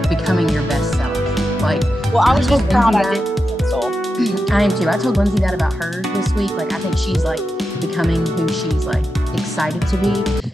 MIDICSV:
0, 0, Header, 1, 7, 480
1, 0, Start_track
1, 0, Tempo, 444444
1, 1003, Time_signature, 4, 2, 24, 8
1, 11233, End_track
2, 0, Start_track
2, 0, Title_t, "Soft synth lead"
2, 0, Program_c, 0, 80
2, 46, Note_on_c, 0, 76, 108
2, 199, Note_off_c, 0, 76, 0
2, 206, Note_on_c, 0, 71, 74
2, 284, Note_on_c, 0, 69, 97
2, 300, Note_off_c, 0, 71, 0
2, 764, Note_on_c, 0, 71, 107
2, 780, Note_off_c, 0, 69, 0
2, 2683, Note_off_c, 0, 71, 0
2, 3164, Note_on_c, 0, 69, 107
2, 3840, Note_off_c, 0, 69, 0
2, 3886, Note_on_c, 0, 71, 102
2, 4108, Note_off_c, 0, 71, 0
2, 4126, Note_on_c, 0, 66, 93
2, 4571, Note_off_c, 0, 66, 0
2, 4606, Note_on_c, 0, 67, 90
2, 4847, Note_on_c, 0, 69, 94
2, 4863, Note_off_c, 0, 67, 0
2, 5082, Note_off_c, 0, 69, 0
2, 5088, Note_on_c, 0, 69, 90
2, 5327, Note_on_c, 0, 67, 82
2, 5343, Note_off_c, 0, 69, 0
2, 5568, Note_on_c, 0, 66, 84
2, 5585, Note_off_c, 0, 67, 0
2, 6286, Note_off_c, 0, 66, 0
2, 7006, Note_on_c, 0, 69, 108
2, 7727, Note_on_c, 0, 71, 103
2, 7743, Note_off_c, 0, 69, 0
2, 7965, Note_on_c, 0, 66, 93
2, 7981, Note_off_c, 0, 71, 0
2, 8446, Note_on_c, 0, 67, 88
2, 8463, Note_off_c, 0, 66, 0
2, 8684, Note_on_c, 0, 69, 96
2, 8700, Note_off_c, 0, 67, 0
2, 8920, Note_off_c, 0, 69, 0
2, 8926, Note_on_c, 0, 69, 102
2, 9403, Note_on_c, 0, 66, 84
2, 9419, Note_off_c, 0, 69, 0
2, 10123, Note_off_c, 0, 66, 0
2, 10843, Note_on_c, 0, 69, 108
2, 11233, Note_off_c, 0, 69, 0
2, 11233, End_track
3, 0, Start_track
3, 0, Title_t, "Synth arpeggio sound"
3, 0, Program_c, 1, 84
3, 42, Note_on_c, 1, 88, 106
3, 110, Note_off_c, 1, 88, 0
3, 281, Note_on_c, 1, 81, 98
3, 350, Note_off_c, 1, 81, 0
3, 523, Note_on_c, 1, 64, 92
3, 591, Note_off_c, 1, 64, 0
3, 642, Note_on_c, 1, 61, 81
3, 710, Note_off_c, 1, 61, 0
3, 761, Note_on_c, 1, 57, 82
3, 830, Note_off_c, 1, 57, 0
3, 882, Note_on_c, 1, 52, 71
3, 950, Note_off_c, 1, 52, 0
3, 1001, Note_on_c, 1, 88, 112
3, 1069, Note_off_c, 1, 88, 0
3, 1122, Note_on_c, 1, 83, 89
3, 1190, Note_off_c, 1, 83, 0
3, 1241, Note_on_c, 1, 79, 91
3, 1309, Note_off_c, 1, 79, 0
3, 1361, Note_on_c, 1, 76, 83
3, 1429, Note_off_c, 1, 76, 0
3, 1482, Note_on_c, 1, 64, 92
3, 1550, Note_off_c, 1, 64, 0
3, 1722, Note_on_c, 1, 55, 82
3, 1790, Note_off_c, 1, 55, 0
3, 1842, Note_on_c, 1, 52, 70
3, 1910, Note_off_c, 1, 52, 0
3, 1962, Note_on_c, 1, 88, 110
3, 2030, Note_off_c, 1, 88, 0
3, 2201, Note_on_c, 1, 79, 96
3, 2270, Note_off_c, 1, 79, 0
3, 2441, Note_on_c, 1, 64, 93
3, 2509, Note_off_c, 1, 64, 0
3, 2561, Note_on_c, 1, 59, 76
3, 2629, Note_off_c, 1, 59, 0
3, 2682, Note_on_c, 1, 55, 79
3, 2750, Note_off_c, 1, 55, 0
3, 2802, Note_on_c, 1, 52, 72
3, 2870, Note_off_c, 1, 52, 0
3, 10603, Note_on_c, 1, 74, 108
3, 10671, Note_off_c, 1, 74, 0
3, 10723, Note_on_c, 1, 71, 85
3, 10791, Note_off_c, 1, 71, 0
3, 10844, Note_on_c, 1, 67, 85
3, 10912, Note_off_c, 1, 67, 0
3, 11083, Note_on_c, 1, 62, 88
3, 11151, Note_off_c, 1, 62, 0
3, 11233, End_track
4, 0, Start_track
4, 0, Title_t, "Synth keys"
4, 0, Program_c, 2, 88
4, 0, Note_on_c, 2, 61, 70
4, 0, Note_on_c, 2, 64, 62
4, 0, Note_on_c, 2, 69, 75
4, 965, Note_off_c, 2, 64, 0
4, 966, Note_off_c, 2, 61, 0
4, 966, Note_off_c, 2, 69, 0
4, 1002, Note_on_c, 2, 59, 70
4, 1003, Note_on_c, 2, 64, 62
4, 1003, Note_on_c, 2, 67, 76
4, 2884, Note_off_c, 2, 59, 0
4, 2885, Note_off_c, 2, 64, 0
4, 2885, Note_off_c, 2, 67, 0
4, 2920, Note_on_c, 2, 55, 79
4, 2921, Note_on_c, 2, 59, 73
4, 2922, Note_on_c, 2, 64, 68
4, 4803, Note_off_c, 2, 55, 0
4, 4804, Note_off_c, 2, 59, 0
4, 4804, Note_off_c, 2, 64, 0
4, 4844, Note_on_c, 2, 61, 55
4, 4844, Note_on_c, 2, 66, 69
4, 4845, Note_on_c, 2, 47, 64
4, 4845, Note_on_c, 2, 57, 54
4, 6490, Note_off_c, 2, 47, 0
4, 6490, Note_off_c, 2, 57, 0
4, 6490, Note_off_c, 2, 61, 0
4, 6490, Note_off_c, 2, 66, 0
4, 6524, Note_on_c, 2, 62, 67
4, 6525, Note_on_c, 2, 59, 75
4, 6525, Note_on_c, 2, 66, 82
4, 8641, Note_off_c, 2, 59, 0
4, 8641, Note_off_c, 2, 62, 0
4, 8641, Note_off_c, 2, 66, 0
4, 8683, Note_on_c, 2, 57, 57
4, 8684, Note_on_c, 2, 47, 63
4, 8684, Note_on_c, 2, 62, 57
4, 8684, Note_on_c, 2, 66, 71
4, 9859, Note_off_c, 2, 47, 0
4, 9859, Note_off_c, 2, 57, 0
4, 9859, Note_off_c, 2, 66, 0
4, 9860, Note_off_c, 2, 62, 0
4, 9883, Note_on_c, 2, 57, 45
4, 9883, Note_on_c, 2, 62, 45
4, 9884, Note_on_c, 2, 47, 47
4, 9884, Note_on_c, 2, 66, 52
4, 10600, Note_on_c, 2, 55, 76
4, 10600, Note_on_c, 2, 59, 69
4, 10601, Note_on_c, 2, 64, 84
4, 10603, Note_off_c, 2, 47, 0
4, 10603, Note_off_c, 2, 57, 0
4, 10603, Note_off_c, 2, 62, 0
4, 10604, Note_off_c, 2, 66, 0
4, 11233, Note_off_c, 2, 55, 0
4, 11233, Note_off_c, 2, 59, 0
4, 11233, Note_off_c, 2, 64, 0
4, 11233, End_track
5, 0, Start_track
5, 0, Title_t, "Analog synth pad"
5, 0, Program_c, 3, 89
5, 0, Note_on_c, 3, 57, 81
5, 0, Note_on_c, 3, 61, 74
5, 0, Note_on_c, 3, 64, 90
5, 985, Note_off_c, 3, 57, 0
5, 986, Note_off_c, 3, 61, 0
5, 1003, Note_on_c, 3, 55, 79
5, 1003, Note_on_c, 3, 59, 75
5, 2886, Note_off_c, 3, 64, 0
5, 2904, Note_off_c, 3, 55, 0
5, 2904, Note_off_c, 3, 59, 0
5, 11233, End_track
6, 0, Start_track
6, 0, Title_t, "Double bass"
6, 0, Program_c, 4, 43
6, 43, Note_on_c, 4, 33, 103
6, 130, Note_off_c, 4, 33, 0
6, 281, Note_on_c, 4, 45, 105
6, 368, Note_off_c, 4, 45, 0
6, 523, Note_on_c, 4, 33, 111
6, 610, Note_off_c, 4, 33, 0
6, 764, Note_on_c, 4, 33, 100
6, 850, Note_off_c, 4, 33, 0
6, 1001, Note_on_c, 4, 31, 110
6, 1088, Note_off_c, 4, 31, 0
6, 1244, Note_on_c, 4, 31, 94
6, 1331, Note_off_c, 4, 31, 0
6, 1364, Note_on_c, 4, 31, 91
6, 1451, Note_off_c, 4, 31, 0
6, 1482, Note_on_c, 4, 31, 103
6, 1568, Note_off_c, 4, 31, 0
6, 1722, Note_on_c, 4, 43, 102
6, 1809, Note_off_c, 4, 43, 0
6, 1964, Note_on_c, 4, 31, 99
6, 2050, Note_off_c, 4, 31, 0
6, 2203, Note_on_c, 4, 43, 101
6, 2289, Note_off_c, 4, 43, 0
6, 2442, Note_on_c, 4, 31, 94
6, 2528, Note_off_c, 4, 31, 0
6, 2681, Note_on_c, 4, 31, 99
6, 2767, Note_off_c, 4, 31, 0
6, 10602, Note_on_c, 4, 35, 102
6, 10688, Note_off_c, 4, 35, 0
6, 10843, Note_on_c, 4, 47, 98
6, 10929, Note_off_c, 4, 47, 0
6, 11081, Note_on_c, 4, 35, 93
6, 11168, Note_off_c, 4, 35, 0
6, 11233, End_track
7, 0, Start_track
7, 0, Title_t, "Drums"
7, 40, Note_on_c, 9, 42, 71
7, 44, Note_on_c, 9, 36, 105
7, 148, Note_off_c, 9, 42, 0
7, 152, Note_off_c, 9, 36, 0
7, 284, Note_on_c, 9, 42, 82
7, 392, Note_off_c, 9, 42, 0
7, 524, Note_on_c, 9, 38, 114
7, 524, Note_on_c, 9, 42, 81
7, 632, Note_off_c, 9, 38, 0
7, 632, Note_off_c, 9, 42, 0
7, 762, Note_on_c, 9, 46, 80
7, 870, Note_off_c, 9, 46, 0
7, 1001, Note_on_c, 9, 42, 73
7, 1002, Note_on_c, 9, 36, 104
7, 1109, Note_off_c, 9, 42, 0
7, 1110, Note_off_c, 9, 36, 0
7, 1240, Note_on_c, 9, 42, 82
7, 1348, Note_off_c, 9, 42, 0
7, 1479, Note_on_c, 9, 38, 111
7, 1481, Note_on_c, 9, 42, 82
7, 1587, Note_off_c, 9, 38, 0
7, 1589, Note_off_c, 9, 42, 0
7, 1722, Note_on_c, 9, 42, 72
7, 1830, Note_off_c, 9, 42, 0
7, 1961, Note_on_c, 9, 42, 68
7, 1962, Note_on_c, 9, 48, 60
7, 1963, Note_on_c, 9, 36, 107
7, 2069, Note_off_c, 9, 42, 0
7, 2070, Note_off_c, 9, 48, 0
7, 2071, Note_off_c, 9, 36, 0
7, 2201, Note_on_c, 9, 47, 78
7, 2202, Note_on_c, 9, 42, 79
7, 2309, Note_off_c, 9, 47, 0
7, 2310, Note_off_c, 9, 42, 0
7, 2443, Note_on_c, 9, 45, 88
7, 2444, Note_on_c, 9, 42, 82
7, 2551, Note_off_c, 9, 45, 0
7, 2552, Note_off_c, 9, 42, 0
7, 2561, Note_on_c, 9, 45, 83
7, 2669, Note_off_c, 9, 45, 0
7, 2680, Note_on_c, 9, 46, 79
7, 2681, Note_on_c, 9, 43, 102
7, 2788, Note_off_c, 9, 46, 0
7, 2789, Note_off_c, 9, 43, 0
7, 2800, Note_on_c, 9, 43, 99
7, 2908, Note_off_c, 9, 43, 0
7, 2921, Note_on_c, 9, 36, 93
7, 2921, Note_on_c, 9, 42, 66
7, 3029, Note_off_c, 9, 36, 0
7, 3029, Note_off_c, 9, 42, 0
7, 3044, Note_on_c, 9, 42, 48
7, 3152, Note_off_c, 9, 42, 0
7, 3161, Note_on_c, 9, 42, 75
7, 3269, Note_off_c, 9, 42, 0
7, 3281, Note_on_c, 9, 42, 48
7, 3389, Note_off_c, 9, 42, 0
7, 3404, Note_on_c, 9, 42, 75
7, 3512, Note_off_c, 9, 42, 0
7, 3521, Note_on_c, 9, 42, 52
7, 3629, Note_off_c, 9, 42, 0
7, 3642, Note_on_c, 9, 36, 83
7, 3643, Note_on_c, 9, 42, 65
7, 3750, Note_off_c, 9, 36, 0
7, 3751, Note_off_c, 9, 42, 0
7, 3761, Note_on_c, 9, 42, 50
7, 3869, Note_off_c, 9, 42, 0
7, 3879, Note_on_c, 9, 42, 63
7, 3883, Note_on_c, 9, 36, 93
7, 3987, Note_off_c, 9, 42, 0
7, 3991, Note_off_c, 9, 36, 0
7, 4002, Note_on_c, 9, 42, 51
7, 4110, Note_off_c, 9, 42, 0
7, 4123, Note_on_c, 9, 42, 72
7, 4231, Note_off_c, 9, 42, 0
7, 4244, Note_on_c, 9, 42, 45
7, 4352, Note_off_c, 9, 42, 0
7, 4365, Note_on_c, 9, 42, 72
7, 4473, Note_off_c, 9, 42, 0
7, 4480, Note_on_c, 9, 42, 45
7, 4588, Note_off_c, 9, 42, 0
7, 4602, Note_on_c, 9, 42, 73
7, 4710, Note_off_c, 9, 42, 0
7, 4722, Note_on_c, 9, 42, 50
7, 4830, Note_off_c, 9, 42, 0
7, 4840, Note_on_c, 9, 42, 68
7, 4842, Note_on_c, 9, 36, 95
7, 4948, Note_off_c, 9, 42, 0
7, 4950, Note_off_c, 9, 36, 0
7, 4963, Note_on_c, 9, 42, 45
7, 5071, Note_off_c, 9, 42, 0
7, 5077, Note_on_c, 9, 42, 76
7, 5185, Note_off_c, 9, 42, 0
7, 5198, Note_on_c, 9, 42, 49
7, 5306, Note_off_c, 9, 42, 0
7, 5320, Note_on_c, 9, 42, 75
7, 5428, Note_off_c, 9, 42, 0
7, 5438, Note_on_c, 9, 42, 55
7, 5546, Note_off_c, 9, 42, 0
7, 5561, Note_on_c, 9, 42, 67
7, 5562, Note_on_c, 9, 36, 84
7, 5669, Note_off_c, 9, 42, 0
7, 5670, Note_off_c, 9, 36, 0
7, 5681, Note_on_c, 9, 42, 51
7, 5789, Note_off_c, 9, 42, 0
7, 5799, Note_on_c, 9, 42, 62
7, 5803, Note_on_c, 9, 36, 94
7, 5907, Note_off_c, 9, 42, 0
7, 5911, Note_off_c, 9, 36, 0
7, 5921, Note_on_c, 9, 42, 51
7, 6029, Note_off_c, 9, 42, 0
7, 6043, Note_on_c, 9, 42, 70
7, 6046, Note_on_c, 9, 36, 92
7, 6151, Note_off_c, 9, 42, 0
7, 6154, Note_off_c, 9, 36, 0
7, 6164, Note_on_c, 9, 42, 45
7, 6272, Note_off_c, 9, 42, 0
7, 6284, Note_on_c, 9, 42, 73
7, 6392, Note_off_c, 9, 42, 0
7, 6400, Note_on_c, 9, 42, 44
7, 6508, Note_off_c, 9, 42, 0
7, 6522, Note_on_c, 9, 42, 73
7, 6630, Note_off_c, 9, 42, 0
7, 6642, Note_on_c, 9, 42, 53
7, 6750, Note_off_c, 9, 42, 0
7, 6760, Note_on_c, 9, 42, 68
7, 6762, Note_on_c, 9, 36, 94
7, 6868, Note_off_c, 9, 42, 0
7, 6870, Note_off_c, 9, 36, 0
7, 6883, Note_on_c, 9, 42, 48
7, 6991, Note_off_c, 9, 42, 0
7, 6999, Note_on_c, 9, 42, 75
7, 7107, Note_off_c, 9, 42, 0
7, 7119, Note_on_c, 9, 42, 49
7, 7227, Note_off_c, 9, 42, 0
7, 7239, Note_on_c, 9, 38, 102
7, 7241, Note_on_c, 9, 42, 76
7, 7347, Note_off_c, 9, 38, 0
7, 7349, Note_off_c, 9, 42, 0
7, 7359, Note_on_c, 9, 42, 52
7, 7467, Note_off_c, 9, 42, 0
7, 7482, Note_on_c, 9, 36, 83
7, 7482, Note_on_c, 9, 42, 66
7, 7590, Note_off_c, 9, 36, 0
7, 7590, Note_off_c, 9, 42, 0
7, 7600, Note_on_c, 9, 42, 51
7, 7708, Note_off_c, 9, 42, 0
7, 7720, Note_on_c, 9, 42, 61
7, 7723, Note_on_c, 9, 36, 94
7, 7828, Note_off_c, 9, 42, 0
7, 7831, Note_off_c, 9, 36, 0
7, 7840, Note_on_c, 9, 42, 53
7, 7948, Note_off_c, 9, 42, 0
7, 7963, Note_on_c, 9, 42, 73
7, 8071, Note_off_c, 9, 42, 0
7, 8084, Note_on_c, 9, 42, 47
7, 8192, Note_off_c, 9, 42, 0
7, 8204, Note_on_c, 9, 38, 105
7, 8204, Note_on_c, 9, 42, 71
7, 8312, Note_off_c, 9, 38, 0
7, 8312, Note_off_c, 9, 42, 0
7, 8321, Note_on_c, 9, 42, 46
7, 8429, Note_off_c, 9, 42, 0
7, 8441, Note_on_c, 9, 42, 75
7, 8549, Note_off_c, 9, 42, 0
7, 8562, Note_on_c, 9, 42, 52
7, 8670, Note_off_c, 9, 42, 0
7, 8682, Note_on_c, 9, 36, 94
7, 8683, Note_on_c, 9, 42, 67
7, 8790, Note_off_c, 9, 36, 0
7, 8791, Note_off_c, 9, 42, 0
7, 8806, Note_on_c, 9, 42, 48
7, 8914, Note_off_c, 9, 42, 0
7, 8921, Note_on_c, 9, 42, 77
7, 9029, Note_off_c, 9, 42, 0
7, 9043, Note_on_c, 9, 42, 49
7, 9151, Note_off_c, 9, 42, 0
7, 9163, Note_on_c, 9, 38, 100
7, 9165, Note_on_c, 9, 42, 78
7, 9271, Note_off_c, 9, 38, 0
7, 9273, Note_off_c, 9, 42, 0
7, 9282, Note_on_c, 9, 42, 53
7, 9390, Note_off_c, 9, 42, 0
7, 9403, Note_on_c, 9, 36, 85
7, 9406, Note_on_c, 9, 42, 66
7, 9511, Note_off_c, 9, 36, 0
7, 9514, Note_off_c, 9, 42, 0
7, 9525, Note_on_c, 9, 42, 51
7, 9633, Note_off_c, 9, 42, 0
7, 9644, Note_on_c, 9, 42, 62
7, 9645, Note_on_c, 9, 36, 97
7, 9752, Note_off_c, 9, 42, 0
7, 9753, Note_off_c, 9, 36, 0
7, 9764, Note_on_c, 9, 42, 51
7, 9872, Note_off_c, 9, 42, 0
7, 9885, Note_on_c, 9, 42, 75
7, 9886, Note_on_c, 9, 36, 91
7, 9993, Note_off_c, 9, 42, 0
7, 9994, Note_off_c, 9, 36, 0
7, 10006, Note_on_c, 9, 42, 46
7, 10114, Note_off_c, 9, 42, 0
7, 10126, Note_on_c, 9, 38, 101
7, 10126, Note_on_c, 9, 42, 70
7, 10234, Note_off_c, 9, 38, 0
7, 10234, Note_off_c, 9, 42, 0
7, 10244, Note_on_c, 9, 42, 45
7, 10352, Note_off_c, 9, 42, 0
7, 10365, Note_on_c, 9, 42, 73
7, 10473, Note_off_c, 9, 42, 0
7, 10482, Note_on_c, 9, 42, 53
7, 10590, Note_off_c, 9, 42, 0
7, 10602, Note_on_c, 9, 36, 98
7, 10604, Note_on_c, 9, 42, 68
7, 10710, Note_off_c, 9, 36, 0
7, 10712, Note_off_c, 9, 42, 0
7, 10725, Note_on_c, 9, 42, 48
7, 10833, Note_off_c, 9, 42, 0
7, 10841, Note_on_c, 9, 42, 75
7, 10949, Note_off_c, 9, 42, 0
7, 10962, Note_on_c, 9, 42, 49
7, 11070, Note_off_c, 9, 42, 0
7, 11082, Note_on_c, 9, 38, 99
7, 11084, Note_on_c, 9, 42, 75
7, 11190, Note_off_c, 9, 38, 0
7, 11192, Note_off_c, 9, 42, 0
7, 11233, End_track
0, 0, End_of_file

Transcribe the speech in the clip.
becoming your best self. Like Well, I I was told just proud I didn't cancel. I am too. I told Lindsay that about her this week. Like, I think she's like becoming who she's like excited to be.